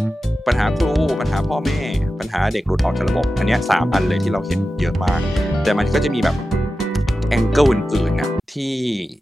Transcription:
Already playing: D5
0.23 A1 C5, closed hi-hat
0.39 muted fretless electric bass stroke
0.52 G1 E3 A3 D4 G4 B4, kick, closed hi-hat
0.66 E3 A3 D4 G4 D5
0.80 E3 A3 D4 G4 B4, kick, closed hi-hat
0.96 E2, kick
1.08 E3 A3 D4 G4 B4, muted fretless electric bass stroke, closed hi-hat
1.24 G1, snare
1.36 closed hi-hat
1.65 G1, snare, closed hi-hat
1.94 G1, closed hi-hat
2.22 muted fretless electric bass stroke, closed hi-hat
2.38 G1
2.51 closed hi-hat
2.66 G1
2.79 B1 A3 C4 D#4 F#4 B4, kick, closed hi-hat
2.95 A3 C4 D#4 F#4 B4
3.08 B2 A3 C4 D#4 F#4 B4, kick, closed hi-hat
3.23 kick
3.36 B1 A3 C4 D#4 F#4 B4, closed hi-hat
3.53 snare
3.66 closed hi-hat
3.80 B2
3.92 G1 E3 A3 D4 G4 B4, snare, closed hi-hat
4.08 G2
4.23 closed hi-hat
4.37 muted fretless electric bass stroke
4.50 G2, closed hi-hat
4.78 G1, high tom
4.95 floor tom
5.07 E1 E3 G3 A3 D4 F#4 G4 B4, kick, crash
5.23 E3 A3 D4 G4 D5
5.35 E3 G3 A3 D4 F#4 G4 B4 D5 G5, kick, closed hi-hat
5.51 D2 F5, muted clean electric guitar stroke
5.64 E3 A3 D4 G4 B4 F#5, closed hi-hat
5.81 E1 B4, muted clean electric guitar stroke
5.93 G3 D4 F#4 B4 D5, closed hi-hat
6.10 F#5, muted clean electric guitar stroke
6.23 E1 G5, muted clean electric guitar stroke, snare, closed hi-hat
6.38 muted clean electric guitar stroke
6.51 E1 G3 D4 F#4 B4, closed hi-hat
6.67 muted clean electric guitar stroke
6.79 G3 D4 F#4 B4, muted fretless electric bass stroke, closed hi-hat
6.95 G#1
7.07 A1 E3 A3 D4 G4 B4, muted clean electric guitar stroke, kick, closed hi-hat
7.23 muted clean electric guitar stroke
7.36 C4 D4 G4 B4, closed hi-hat
7.52 E3 A3 D4 G4 D5
7.65 A2 E3 A3 C4 D4 G4 A4 B4, kick, closed hi-hat
7.80 muted clean electric guitar stroke
7.94 A1 E3 A3 D4 G4 B4 E5, closed hi-hat
8.09 muted clean electric guitar stroke
8.22 C4 D4 G4 B4, closed hi-hat

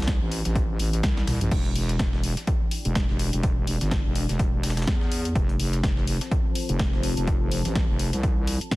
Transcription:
Already playing: C2 A3 E4 C5
0.02 snare, closed hi-hat
0.07 kick, snare, closed hi-hat
0.21 A1
0.31 closed hi-hat, open hi-hat
0.45 A1, snare, closed hi-hat
0.55 kick, closed hi-hat
0.79 A1, closed hi-hat, open hi-hat
0.93 closed hi-hat
1.03 C2, kick, snare, closed hi-hat, high tom
1.17 snare
1.27 snare, closed hi-hat, open hi-hat, mid tom
1.41 A1, closed hi-hat, mid tom
1.51 E1 D5 G5, kick, closed hi-hat, crash
1.65 closed hi-hat
1.75 closed hi-hat, open hi-hat
1.89 snare, closed hi-hat
1.99 E1, kick, snare, closed hi-hat
2.13 snare
2.23 closed hi-hat, open hi-hat
2.37 snare, closed hi-hat
2.47 kick, closed hi-hat
2.71 closed hi-hat, open hi-hat
2.85 E1, closed hi-hat
2.95 kick, snare, closed hi-hat
3.09 E1, snare
3.19 closed hi-hat, open hi-hat
3.33 E1, closed hi-hat
3.43 kick, closed hi-hat
3.67 E1, closed hi-hat, open hi-hat
3.81 G1, snare, closed hi-hat
3.91 kick, snare, closed hi-hat
4.05 E1
4.15 closed hi-hat, open hi-hat
4.29 E1, snare, closed hi-hat
4.39 kick, closed hi-hat
4.63 E1, snare, closed hi-hat, open hi-hat
4.70 snare, closed hi-hat
4.77 snare, closed hi-hat
4.82 snare, closed hi-hat
4.87 E2, kick, snare, closed hi-hat
5.01 snare
5.12 closed hi-hat, open hi-hat
5.25 closed hi-hat
5.35 F1 F4 C5 A5, kick, closed hi-hat
5.49 closed hi-hat
5.60 closed hi-hat, open hi-hat
5.73 snare, closed hi-hat
5.83 F1, kick, snare, closed hi-hat
5.97 snare
6.07 closed hi-hat, open hi-hat
6.21 snare, closed hi-hat
6.31 kick, closed hi-hat
6.55 closed hi-hat, open hi-hat
6.69 F1, closed hi-hat
6.79 kick, snare, closed hi-hat
6.93 F1, snare
7.03 closed hi-hat, open hi-hat
7.17 F1, closed hi-hat
7.27 kick, closed hi-hat
7.51 F1, closed hi-hat, open hi-hat
7.65 A1, snare, closed hi-hat
7.75 kick, snare, closed hi-hat
7.89 F1
7.99 closed hi-hat, open hi-hat
8.13 C2, snare, closed hi-hat
8.23 kick, closed hi-hat
8.47 closed hi-hat, open hi-hat
8.61 closed hi-hat
8.71 kick, snare, closed hi-hat

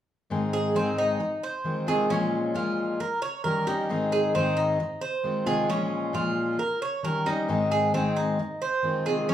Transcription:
0.30 G#2 D#3 G#3 C4 D#4 G#4
0.53 G#4
0.75 G#2 D#3 G#3 C4 D#4 G#4
0.98 D#4
1.19 muted steel-string acoustic guitar stroke
1.43 C5
1.64 D#3 G#3 C4 F4
1.87 C3 D#3 G#3 C4 F4 G#4
2.09 A#2 F3 G#3 C#4 F4
2.54 A#2 F3 G#3 C#4 F4
3.00 A#4, muted steel-string acoustic guitar stroke
3.22 C#5
3.44 D#3 G3 C#4 G4 A#4
3.67 G3 C#4 D#4 G4
3.89 G#2 D#3 G#3 C4 D#4 G#4
4.12 G#4
4.34 G#2 D#3 G#3 C4 D#4 G#4
4.57 D#4
4.80 muted steel-string acoustic guitar stroke
5.01 C5
5.23 D#3 G#3 C4 F4
5.46 C3 D#3 G#3 C4 F4 G#4
5.68 A#2 F3 G#3 C#4 F4
6.13 A#2 F3 G#3 C#4 F4
6.58 A#4, muted steel-string acoustic guitar stroke
6.82 C#5
7.03 D#3 G3 C#4 G4 A#4
7.26 G3 C#4 D#4 G4
7.48 G#2 D#3 G#3 C4 D#4 G#4
7.72 G#4
7.93 G#2 D#3 G#3 C4 D#4 G#4
8.16 D#4
8.39 muted steel-string acoustic guitar stroke
8.62 C5
8.83 D#3 G#3 C4 F4
9.06 C3 D#3 G#3 C4 F4 G#4
9.28 A#2 F3 G#3 C#4 F4

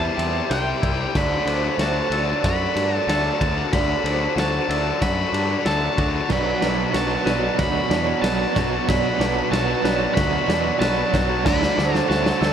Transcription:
Already playing: C3 G3 C4 E4 C5 E5 A5
0.01 C3
0.07 C3 G3
0.14 E2 C3 G3 C4 E5
0.19 G3, ride
0.24 C3
0.30 C3 G3
0.38 C3 G3
0.45 C3 G3
0.49 C2 C5 G5, snare, ride
0.54 C3 G3
0.61 C3 G3
0.68 C3 G3
0.77 C3 G3
0.82 C2 C3 G3 E4, kick, ride
0.92 C3 G3
1.00 C3 G3
1.07 C3 G3
1.14 D2 D3 F#3 A3 D4 F#4 D5 B5, kick, snare, crash
1.22 D3 F#3
1.30 D3 F#3
1.38 D3 F#3
1.46 D2 D3 F#3 D4 C5, ride
1.54 D3 F#3
1.62 D3 F#3
1.69 D3 F#3
1.76 D2 D3 F#3 F#4, snare, ride
1.81 D3 A5
1.86 F#3
1.92 D3 F#3
2.00 D3 F#3
2.08 D2 D3 F#3, ride
2.13 D3 F#3 A4
2.23 D3 F#3
2.31 D3 F#3
2.40 F#2 D3 F#3
2.44 D3 F#3 F#4 B5, kick, snare, ride
2.54 D3 F#3
2.62 D3 F#3
2.70 D3 F#3
2.76 G2 D3 F#3 D4 D5, ride
2.85 D3 F#3
2.94 D3 F#3 A5
3.01 D3 F#3
3.07 D2 D3 F#3 A4 A5, snare, ride
3.17 D3 F#3
3.24 D3 F#3
3.32 D3 F#3
3.40 D2 D3 F#3 F#4, kick, ride
3.48 D3 F#3
3.56 D3 F#3
3.64 D3 F#3
3.72 D2 D3 F#3 D5 B5, kick, snare, ride
3.80 D3 F#3
3.87 D3 F#3
3.95 D3 F#3
4.01 D2 D3 F#3 D4 C5
4.06 ride
4.10 D3 F#3
4.19 D3 F#3
4.25 D3 F#3
4.33 D2 D3 F#3
4.37 D3 F#4 A5, snare, ride
4.43 F#3
4.48 D3 F#3
4.56 D3 F#3
4.64 D3 F#3
4.69 D2 D3 A4 D5, ride
4.75 F#3
4.79 D3 F#3
4.86 D3
4.91 D3 F#3
4.98 F#2 D3 F#3 F#4, kick, snare, ride
5.02 F#3 B5
5.09 D3
5.13 D3 F#3
5.21 D3 F#3
5.29 G2 D3 F#3
5.33 F#3 D4 D5, ride
5.39 D3
5.45 D3 F#3
5.53 D3 F#3
5.60 D3 F#3
5.65 D2 D3 F#3 A4 A5, snare, ride
5.76 D3 F#3
5.84 D3 F#3
5.91 D3 F#3
5.97 D2 D3 F#3 F#4, kick, ride
6.08 D3 F#3
6.16 D3 F#3
6.22 D3 F#3
6.30 B1 B2 F#3 B3 D5 B5, kick, snare, crash
6.39 B2 F#3
6.46 B2 F#3
6.54 B2 F#3
6.62 B1 B2 F#3 D4 B4, snare, ride
6.69 B2 F#3
6.77 B2 F#3
6.86 B2 F#3
6.92 B1 B2 F#3 F#4, snare, ride
6.96 B2 A5
7.02 F#3
7.08 B2 F#3
7.16 B2 F#3
7.22 B1 B2 F#3 B4 D5
7.27 snare, ride
7.32 B2 F#3
7.40 B2 F#3
7.47 B2 F#3
7.55 D2 B2 F#3 F#4, kick, snare, ride
7.60 B2 F#3 B5
7.71 B2 F#3
7.78 B2 F#3
7.86 B2 F#3
7.90 E2 B2 D4 D5, snare, ride
7.94 F#3
8.01 B2 F#3
8.09 B2 F#3
8.16 B2 F#3
8.22 B1 B2 B4 A5, snare, ride
8.26 F#3
8.33 B2 F#3
8.40 B2 F#3
8.47 B2 F#3
8.55 B1 B2 F#3 F#4, kick, snare, ride
8.63 B2 F#3
8.71 B2 F#3
8.78 B2 F#3
8.87 B1 B2 F#3 D5 B5, kick, snare, ride
8.96 B2 F#3
9.04 B2 F#3
9.12 B2 F#3
9.19 B1 B2 F#3 D4 B4, snare, ride
9.27 B2 F#3
9.35 B2 F#3
9.43 B2 F#3
9.50 B1 B2 F#3 F#4 A5, snare, ride
9.58 B2 F#3
9.62 B2
9.67 B2 F#3
9.74 B2 F#3
9.81 B1 B2 F#3 B4 D5
9.85 F#3, snare, ride
9.89 B2
9.96 B2 F#3
10.00 B2
10.05 B2 F#3
10.12 B2 F#3 F#4 B5
10.17 D2 B2 F#3, kick, snare, ride
10.27 B2 F#3
10.32 B2
10.36 B2 F#3
10.43 B2 F#3
10.48 E2 B2 F#3 D4 D5, snare, ride
10.59 B2 F#3
10.67 B2 F#3
10.76 B2 F#3 A5
10.80 B1 B2 F#3 B4, snare, ride
10.91 B2 F#3
10.98 B2 F#3
11.06 B2 F#3
11.12 B1 B2 F#3 F#4, kick, snare, ride
11.22 B2 F#3
11.29 B2 F#3
11.38 B2 F#3
11.44 D2 D3 F#3 A3 D5 B5, kick, snare, crash
11.53 D3 F#3
11.60 D3 F#3, snare
11.68 D3 F#3
11.75 D2 D3 F#3 D4 C5, snare
11.84 D3 F#3
11.91 D3 F#3, snare
11.96 D3 F#3 A5
12.07 D2 D3 F#3 F#4 A5
12.11 D3, snare
12.15 F#3
12.22 D3 F#3, snare
12.29 D3 F#3
12.38 D2 D3 F#3 A4 D5
12.42 D3 F#3, snare

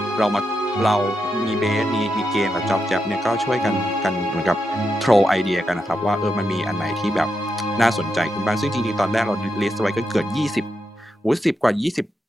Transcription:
Already playing: G#2 G#3 C4 F#4 G#4 C5 G#5 D#6
0.28 C4 F#4 G#4 G#5
0.73 G#2 F#5 C#6
1.18 C4 F#4 G#4 D#5 G#5
1.46 G#2
1.51 G#3
1.55 E4
1.60 C#5 B5
1.64 G#2 C#4 E4 G#4 E5 G#5
2.11 C#4 E4 G#4 F#5 G#5
2.60 G#2 E5 G#5
3.11 C#4 E4 G#4 C#5 G#5
3.64 G#2
4.16 C#4 E4 G#4 G#5
4.72 G#2 E5
5.32 C#4 E4 G#4 G#5
5.90 G#2 D#4 C5 G#5 C6
5.97 G#3
6.05 D#4
6.11 C5
6.18 D#5

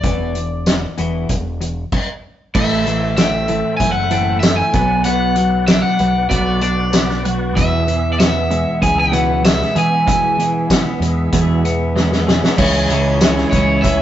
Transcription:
Already playing: D5
0.03 E1 E2 B2 E3, kick, closed hi-hat
0.35 E2 B2, closed hi-hat
0.66 E2 B2, snare, closed hi-hat, tambourine
0.98 E1 E2 B2 E3, closed hi-hat
1.29 E1 E2 B2, kick, closed hi-hat
1.61 E2 B2, closed hi-hat
1.92 kick, crash
2.55 A1 A2 E3 A3 A4 C5 E5, kick, crash
2.86 A2 E3, closed hi-hat
3.17 A2 E3 C4 E5, snare, closed hi-hat, tambourine
3.48 A2 E3 A3, closed hi-hat
3.77 F#1 A2 E4 G#5, kick, closed hi-hat
3.81 E3
3.92 F#5
4.11 A2 E3 A3 C4, closed hi-hat
4.40 A3 E5, snare, closed hi-hat, tambourine
4.44 A2 E3
4.57 G#5
4.73 B1 B2 F#3 B3 B4 D5 F#5, kick, closed hi-hat
5.04 B2 F#3 B3 F#5, closed hi-hat
5.36 B2 F#3, closed hi-hat
5.67 B2 F#3 D4 E5, snare, closed hi-hat, tambourine
5.82 F#5
5.99 B1 B2 F#3 B3, closed hi-hat
6.29 B1 B2 F#3 B3 F#4 D5, kick, closed hi-hat
6.61 B2 F#3 D4 D5, closed hi-hat
6.93 B2 F#3 B3, snare, closed hi-hat, tambourine
7.10 snare
7.25 B2 F#3 F#4, closed hi-hat
7.55 E2 B2 E3 G#4 E5, kick, closed hi-hat
7.88 E2 B2 E3, closed hi-hat
8.13 D5
8.19 E2 B2 B3 E5, snare, closed hi-hat, tambourine
8.51 E2 B2 G#3, closed hi-hat
8.82 C#2 E2 B2 G#4 G#5, kick, closed hi-hat
9.00 F#5
9.12 E2 B2 E3 B3, closed hi-hat
9.43 E2 B2 G#3 E5, snare, closed hi-hat, tambourine
9.62 snare
9.75 E2 B2 E3 G#4 G#5, closed hi-hat
10.07 E2 B2 E3, kick, closed hi-hat
10.38 E2 B2 E3, closed hi-hat
10.70 E2 B2 B3, kick, snare, closed hi-hat, tambourine
11.00 E2 B2 G#3, closed hi-hat
11.33 E2 B2 E3 G#4, kick, closed hi-hat
11.65 E2 B2 B3, closed hi-hat
11.96 E2 B2 G#3, snare
12.12 snare
12.27 E2 B2 G#4, snare
12.44 snare
12.57 C#2 C#3 E3 G#3 C#4 E4 G#4 C#5 G#5, kick, crash
12.89 C#2 C#3 E3 G#3 C#4 E4, closed hi-hat
13.20 C#3 E3 G#3 C#4 E4, snare, closed hi-hat, tambourine
13.37 snare
13.51 C#2 C#3 E3 G#3 C#4 E4 C#5, kick, closed hi-hat
13.82 C#2 C#3 E3 G#3 C#4 E4 E5, kick, closed hi-hat

